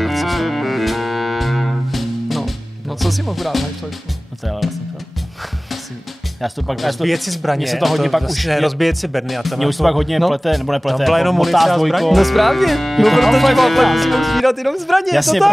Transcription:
Already playing: upright bass F2
0.07 baritone saxophone D3
0.23 baritone saxophone F3
0.32 upright bass A#2, brush sweep, kick, snare
0.37 baritone saxophone E3
0.50 baritone saxophone D3
0.62 baritone saxophone C3
0.78 baritone saxophone A2
0.86 upright bass A2, kick, snare, hi-hat pedal
0.91 baritone saxophone A#2
1.40 upright bass C3, brush sweep, kick, snare
1.93 upright bass A#2, kick, snare, hi-hat pedal
2.30 snare
2.47 upright bass A2, brush sweep, kick, snare
3.01 upright bass G2, kick, snare, hi-hat pedal
3.37 muted upright bass stroke, snare
3.54 upright bass F2, snare
3.92 snare
4.09 kick, hi-hat pedal
4.45 kick
4.62 high tom
4.99 high tom
5.16 kick, hi-hat pedal
5.53 kick
5.71 snare
6.07 snare
6.24 kick, hi-hat pedal
6.60 kick
6.78 snare
7.14 snare
7.31 hi-hat pedal
7.85 snare
8.21 kick
8.38 kick, hi-hat pedal
8.91 kick
9.29 snare
9.45 hi-hat pedal, high tom
9.81 kick
9.99 kick
10.52 kick, hi-hat pedal
10.89 mid tom
11.06 floor tom
11.43 snare
11.60 snare, hi-hat pedal
11.97 snare
12.13 upright bass D2, baritone saxophone C3, brush sweep, kick, snare, crash
12.67 upright bass A#1, baritone saxophone D3, kick, snare, hi-hat pedal
13.04 baritone saxophone D3, snare
13.20 upright bass C2, brush sweep, kick, snare
13.56 baritone saxophone E3, muted upright bass stroke, snare, ride
13.74 upright bass F1, hi-hat pedal
14.11 baritone saxophone D#3, snare
14.27 upright bass A1, brush sweep, kick, snare

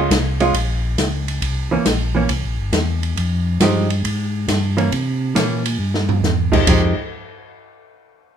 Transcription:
0.10 tonewheel organ C2, kick, snare, hi-hat pedal, ride
0.40 hollow-body jazz guitar G#3 C#4 F4, ride
0.54 tonewheel organ A#1, kick, ride
0.98 tonewheel organ C#2, kick, snare, hi-hat pedal, ride
1.28 ride
1.42 tonewheel organ C2, kick, ride
1.71 tonewheel organ C2, hollow-body jazz guitar E3 A#3 C#4
1.85 tonewheel organ A#1, kick, snare, hi-hat pedal, ride
2.15 hollow-body jazz guitar E3 A#3 C#4
2.29 tonewheel organ C2, kick, ride
2.44 tonewheel organ A#1
2.58 tonewheel organ G1
2.73 tonewheel organ E2, kick, snare, hi-hat pedal, ride
3.03 ride
3.16 tonewheel organ F2, kick, ride
3.60 tonewheel organ G2, hollow-body jazz guitar F3 G#3 D#4 G4, kick, snare, hi-hat pedal, ride
3.90 ride
4.04 tonewheel organ G#2, kick, ride
4.48 tonewheel organ G2, kick, snare, hi-hat pedal, ride
4.77 hollow-body jazz guitar E3 A#3 C#4, ride
4.92 tonewheel organ C3, kick, ride
5.35 tonewheel organ A#2, hollow-body jazz guitar E3 A#3 C#4, kick, snare, hi-hat pedal, ride
5.66 ride
5.79 tonewheel organ G2
5.94 snare
6.09 floor tom
6.22 tonewheel organ E2, snare, hi-hat pedal
6.52 hollow-body jazz guitar F3 G#3 D#4 G4, kick, crash
6.67 tonewheel organ F2, hollow-body jazz guitar F3 G#3 D#4 G4, kick, ride bell

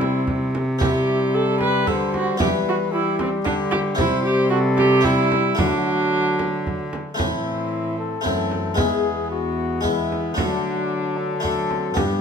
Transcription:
Already playing: harpsichord C3 C4 E4, cello C3, trombone G3, cornet C4, viola E4
0.01 frame drum
0.27 frame drum
0.55 frame drum
0.79 trombone G3, harpsichord C4 E4, cornet E4, viola G4, frame drum
1.34 cornet G4, viola A4
1.60 viola B4, frame drum
1.87 cello D3, harpsichord D3, viola A4, cornet C5, frame drum
2.14 viola F#4, frame drum
2.37 cello E3, harpsichord E3 B3 E4, trombone G3, viola G4, cornet B4, frame drum
2.69 viola F#4
2.92 trombone G3, viola E4, cornet G4
3.19 viola C4, frame drum
3.45 harpsichord D3, cello D3, viola D4, frame drum
3.71 viola G4, frame drum
3.95 harpsichord C3 C4 E4, cello C3, trombone G3, cornet C5, frame drum
3.99 viola E4
4.24 viola G4
4.50 viola F#4, cornet A4
4.78 viola G4, frame drum
5.01 trombone G3, harpsichord C4 E4, frame drum
5.05 viola E4, cornet G4
5.32 frame drum
5.55 harpsichord D3 A3 F#4, cello D3, trombone F#3, viola D4, cornet F#4, frame drum
6.39 frame drum
6.67 frame drum
6.93 frame drum
7.14 harpsichord A2 A3 C4 E4, trombone E3
7.19 cello A2, viola C4, cornet E4, frame drum
7.99 cornet A4
8.21 harpsichord F#2 A3 C4 E4, viola C4, cornet A4
8.26 cello F#2, trombone E3, frame drum
8.51 frame drum
8.74 harpsichord E2 G#3 B3 E4, trombone E3, frame drum
8.78 cello E2, viola B3, cornet G#4
9.31 cornet F#4
9.81 harpsichord G#3 B3 E4, cornet E4, frame drum
9.85 trombone E3, viola B3
10.12 frame drum
10.34 harpsichord D3 A3 D4 F#4, cello D3, cornet D4, viola D4, frame drum
10.38 trombone F#3
11.18 cornet A4
11.40 trombone F#3, harpsichord A3 D4 F#4, viola D4, cornet A4
11.44 frame drum
11.71 viola C4, frame drum
11.94 harpsichord G2 B3 D4, cello G2, trombone G3, viola B3, cornet G4, frame drum

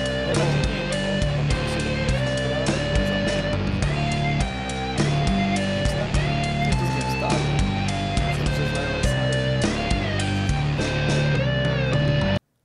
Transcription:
Already playing: fingered electric bass C2, distorted electric guitar C3, lead electric guitar D5
0.06 ride
0.33 fingered electric bass D1, distorted electric guitar D2, lead electric guitar C5, snare, ride
0.64 fingered electric bass G1, distorted electric guitar G2, kick, ride
0.91 lead electric guitar D5, ride
1.22 fingered electric bass D1, distorted electric guitar D2, kick, ride
1.50 fingered electric bass D1, distorted electric guitar D2, lead electric guitar C5, kick, ride
1.80 ride
2.08 fingered electric bass C2, distorted electric guitar C3, lead electric guitar D5, kick, ride
2.25 snare
2.37 ride
2.66 fingered electric bass D1, distorted electric guitar D2, lead electric guitar D5, snare, ride
2.95 fingered electric bass G1, distorted electric guitar G2, kick, ride
3.25 fingered electric bass G1, distorted electric guitar G2, snare
3.39 high tom
3.53 mid tom
3.67 floor tom
3.82 fingered electric bass D1, distorted electric guitar D2, lead electric guitar F5, kick, ride
4.12 ride
4.40 fingered electric bass C2, distorted electric guitar C3, lead electric guitar G5, kick, ride
4.69 ride
4.97 fingered electric bass D1, distorted electric guitar D2, lead electric guitar F5, snare, ride
5.27 fingered electric bass G1, distorted electric guitar G2, kick, ride
5.56 lead electric guitar D5, ride
5.85 fingered electric bass D1, distorted electric guitar D2, kick, ride
6.14 fingered electric bass D1, distorted electric guitar D2, lead electric guitar F5, kick, ride
6.44 ride
6.72 fingered electric bass C2, distorted electric guitar C3, lead electric guitar A5, kick, ride
6.89 snare
7.01 ride
7.30 fingered electric bass D1, distorted electric guitar D2, lead electric guitar G5, snare, ride
7.59 fingered electric bass G1, distorted electric guitar G2, kick, ride
7.88 lead electric guitar F5, ride
8.17 fingered electric bass D1, distorted electric guitar D2, kick, ride
8.45 fingered electric bass D1, distorted electric guitar D2, lead electric guitar C5, kick, ride
8.75 ride
9.03 fingered electric bass C2, distorted electric guitar C3, lead electric guitar D5, kick, ride
9.33 ride
9.62 fingered electric bass D1, distorted electric guitar D2, lead electric guitar F5, snare, ride
9.91 fingered electric bass G1, distorted electric guitar G2, kick, ride
10.20 lead electric guitar G5, ride
10.48 fingered electric bass D1, distorted electric guitar D2, kick, ride
10.78 fingered electric bass D1, distorted electric guitar D2, lead electric guitar C5, snare
11.09 snare
11.35 fingered electric bass C2, distorted electric guitar C3, lead electric guitar D5, high tom
11.65 high tom
11.93 fingered electric bass D1, distorted electric guitar D2, lead electric guitar D5, mid tom
12.08 mid tom
12.21 fingered electric bass G1, distorted electric guitar G2, mid tom

